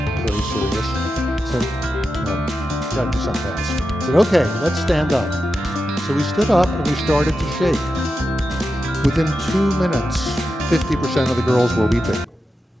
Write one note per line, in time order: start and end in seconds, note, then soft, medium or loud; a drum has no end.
0.00 0.16 D2 medium
0.00 0.28 D2 medium
0.00 0.28 D3 medium
0.00 0.27 C4 medium
0.00 0.29 F4 soft
0.07 0.27 A3 medium
0.07 0.18 A4 medium
0.07 mid tom medium
0.17 0.29 F4 medium
0.17 floor tom medium
0.27 0.49 C2 medium
0.27 0.95 C3 medium
0.27 0.51 A3 medium
0.27 kick loud
0.27 crash loud
0.32 0.76 C6 medium
0.39 kick medium
0.50 1.61 A#3 medium
0.50 0.62 C4 medium
0.50 closed hi-hat medium
0.61 0.92 C2 medium
0.61 0.73 G4 medium
0.72 0.84 A3 medium
0.72 0.94 E4 medium
0.72 0.96 E6 medium
0.72 snare loud
0.72 closed hi-hat medium
0.84 2.04 C4 medium
0.94 1.05 E2 medium
0.94 1.38 E3 medium
0.94 1.05 C4 medium
0.94 1.17 G6 loud
0.94 open hi-hat medium
1.05 1.16 E4 medium
1.16 1.36 C2 medium
1.16 1.39 C3 medium
1.16 1.28 C4 medium
1.16 1.85 G6 loud
1.16 closed hi-hat medium
1.28 1.49 E4 medium
1.38 2.02 E3 medium
1.38 kick medium
1.38 closed hi-hat medium
1.49 1.80 C2 medium
1.49 1.60 D4 medium
1.49 snare soft
1.60 2.02 A#3 medium
1.60 1.72 G4 medium
1.60 snare loud
1.60 closed hi-hat medium
1.72 1.93 E4 medium
1.82 2.03 C2 medium
1.82 2.02 E4 medium
1.82 2.03 F6 medium
1.82 closed hi-hat medium
1.94 2.04 G4 medium
2.04 2.34 D2 medium
2.04 3.79 D2 medium
2.04 2.15 D4 medium
2.04 2.27 E6 loud
2.04 kick loud
2.04 closed hi-hat medium
2.15 2.26 E4 medium
2.15 kick medium
2.26 3.34 A3 medium
2.26 2.48 D4 medium
2.26 2.36 D6 medium
2.26 closed hi-hat medium
2.37 2.68 D2 medium
2.48 3.77 C4 medium
2.48 2.60 E4 medium
2.48 3.32 C6 medium
2.48 snare loud
2.48 closed hi-hat medium
2.60 2.69 D4 medium
2.70 2.80 D2 medium
2.70 3.12 D3 medium
2.70 2.92 D4 medium
2.70 closed hi-hat medium
2.81 snare soft
2.90 3.12 A1 medium
2.90 3.14 A2 medium
2.90 3.03 F4 medium
2.90 closed hi-hat medium
3.03 3.12 C4 medium
3.13 4.45 D3 medium
3.13 3.24 C4 medium
3.13 kick medium
3.13 closed hi-hat medium
3.24 3.45 D2 medium
3.24 3.47 F4 medium
3.34 3.76 A3 medium
3.34 snare loud
3.34 closed hi-hat medium
3.47 3.57 E4 medium
3.57 3.78 D2 loud
3.57 3.68 D4 medium
3.57 5.13 F4 medium
3.57 open hi-hat medium
3.68 3.79 C4 medium
3.68 snare soft
3.78 3.99 F2 medium
3.78 5.10 F2 medium
3.78 4.01 A3 medium
3.78 4.25 D6 medium
3.78 kick loud
3.78 closed hi-hat medium
3.89 kick medium
4.00 5.53 A3 medium
4.00 4.12 C4 medium
4.00 closed hi-hat medium
4.12 4.43 F2 medium
4.12 4.22 G4 medium
4.22 5.53 C4 medium
4.22 4.45 F4 medium
4.22 4.32 F6 loud
4.22 snare loud
4.22 closed hi-hat medium
4.43 4.55 A2 medium
4.43 4.88 F3 medium
4.43 4.55 D4 medium
4.43 4.64 G6 loud
4.43 open hi-hat medium
4.54 4.66 F4 medium
4.65 4.87 F2 medium
4.65 4.89 C3 medium
4.65 4.77 C4 medium
4.65 5.34 G6 loud
4.65 closed hi-hat medium
4.77 4.99 E4 medium
4.88 5.52 F3 medium
4.88 kick medium
4.88 closed hi-hat medium
4.99 5.30 F2 medium
4.99 5.09 D4 medium
5.09 5.33 E2 medium
5.09 5.20 F4 medium
5.09 snare loud
5.09 closed hi-hat medium
5.21 5.43 D4 medium
5.30 5.53 F2 medium
5.30 5.55 F2 medium
5.30 5.54 F6 medium
5.30 closed hi-hat medium
5.43 5.54 F4 medium
5.53 5.85 G2 medium
5.53 7.28 G2 medium
5.53 6.20 D3 medium
5.53 5.77 A#3 medium
5.53 5.65 D4 medium
5.53 5.76 E6 medium
5.53 kick loud
5.53 closed hi-hat medium
5.57 5.99 D4 medium
5.57 7.08 F4 medium
5.65 5.75 E4 medium
5.65 kick medium
5.65 snare soft
5.74 5.89 G3 medium
5.74 5.98 D4 medium
5.74 5.96 D6 medium
5.74 closed hi-hat medium
5.88 6.18 G2 medium
5.88 6.87 A#3 soft
5.97 7.29 D4 medium
5.97 6.08 E4 medium
5.97 6.82 C6 medium
5.97 snare loud
5.97 closed hi-hat medium
6.08 6.18 D4 medium
6.19 6.31 G2 medium
6.19 6.41 D3 medium
6.19 6.41 D4 medium
6.19 closed hi-hat medium
6.41 6.63 D2 medium
6.41 6.64 D3 medium
6.41 6.52 F4 medium
6.41 closed hi-hat medium
6.53 6.63 C4 medium
6.64 6.84 E2 medium
6.64 6.76 C4 medium
6.64 kick medium
6.64 closed hi-hat medium
6.75 6.97 F4 medium
6.85 7.06 D2 medium
6.85 6.99 G3 medium
6.85 snare loud
6.85 closed hi-hat medium
6.98 7.31 A#3 soft
6.98 7.09 E4 medium
7.07 7.28 C2 medium
7.07 7.19 D4 medium
7.07 7.28 F4 medium
7.07 open hi-hat medium
7.19 7.30 C4 medium
7.29 7.50 C2 medium
7.29 7.96 C3 medium
7.29 7.52 A3 medium
7.29 7.72 C6 medium
7.29 kick loud
7.29 closed hi-hat medium
7.40 kick medium
7.40 snare soft
7.51 8.60 A#3 medium
7.51 7.63 C4 medium
7.51 closed hi-hat medium
7.63 7.94 C2 medium
7.63 7.73 G4 medium
7.73 9.09 C4 medium
7.73 7.96 E4 medium
7.73 7.98 E6 medium
7.73 snare loud
7.73 closed hi-hat medium
7.95 8.07 E2 medium
7.95 8.39 E3 medium
7.95 8.05 C4 medium
7.95 8.20 G6 loud
7.95 open hi-hat medium
8.05 8.17 E4 medium
8.17 8.39 C2 medium
8.17 9.04 G2 medium
8.17 8.27 C4 medium
8.17 closed hi-hat medium
8.22 8.88 G6 loud
8.27 8.50 E4 medium
8.38 9.04 E3 medium
8.38 kick medium
8.38 closed hi-hat medium
8.50 8.82 C2 medium
8.50 8.61 D4 medium
8.50 snare soft
8.60 9.03 A#3 medium
8.60 8.73 G4 medium
8.60 snare loud
8.60 closed hi-hat medium
8.73 8.94 E4 medium
8.83 9.04 C2 medium
8.83 9.04 E4 medium
8.83 closed hi-hat medium
8.88 9.09 F6 medium
8.94 9.06 G4 medium
9.04 9.36 D2 medium
9.04 10.83 D2 medium
9.04 9.17 D4 medium
9.04 kick loud
9.04 closed hi-hat medium
9.09 9.72 D3 medium
9.09 9.30 C4 medium
9.09 9.50 D4 medium
9.09 10.60 F4 medium
9.09 9.30 E6 medium
9.16 9.27 E4 medium
9.16 kick medium
9.27 10.37 C4 medium
9.27 9.50 D4 medium
9.27 closed hi-hat medium
9.32 9.51 D6 medium
9.38 9.70 D2 medium
9.38 snare soft
9.48 11.27 D4 medium
9.48 9.60 E4 medium
9.48 snare loud
9.48 closed hi-hat medium
9.53 10.35 C6 medium
9.60 9.70 D4 medium
9.71 9.82 D2 medium
9.71 10.15 D3 medium
9.71 9.94 D4 medium
9.71 closed hi-hat medium
9.93 10.14 A1 medium
9.93 10.17 A2 medium
9.93 10.04 F4 medium
9.93 closed hi-hat medium
10.04 10.14 C4 medium
10.15 11.48 D3 medium
10.15 10.27 C4 medium
10.15 kick medium
10.15 snare soft
10.15 closed hi-hat medium
10.26 10.48 D2 medium
10.26 10.48 F4 medium
10.26 snare soft
10.37 10.80 C4 medium
10.37 snare loud
10.37 closed hi-hat medium
10.48 10.59 E4 medium
10.59 10.80 D2 loud
10.59 10.70 D4 medium
10.59 11.09 F4 medium
10.59 open hi-hat medium
10.70 10.82 C4 medium
10.70 snare soft
10.81 11.02 F2 loud
10.81 12.24 F2 medium
10.81 11.04 A3 medium
10.81 11.27 C6 medium
10.81 kick loud
10.81 closed hi-hat medium
10.93 kick medium
11.03 11.16 G3 medium
11.03 11.15 C4 medium
11.03 closed hi-hat medium
11.15 11.46 F2 medium
11.15 12.15 A3 soft
11.15 11.26 G4 medium
11.26 12.24 C4 medium
11.26 11.48 F4 medium
11.26 11.49 E6 medium
11.26 snare loud
11.26 closed hi-hat medium
11.48 11.58 A2 medium
11.48 11.92 F3 medium
11.48 11.59 D4 medium
11.48 11.58 F6 loud
11.48 open hi-hat medium
11.59 11.70 F4 medium
11.69 11.90 F2 medium
11.69 11.93 C3 medium
11.69 11.81 C4 medium
11.69 12.24 F6 loud
11.69 closed hi-hat medium
11.81 12.03 E4 medium
11.92 12.24 F3 medium
11.92 kick medium
11.92 closed hi-hat medium
12.03 12.24 F2 medium
12.03 12.15 D4 medium
12.03 snare soft
12.13 12.24 A3 medium
12.13 12.24 F4 medium
12.13 snare loud
12.13 closed hi-hat medium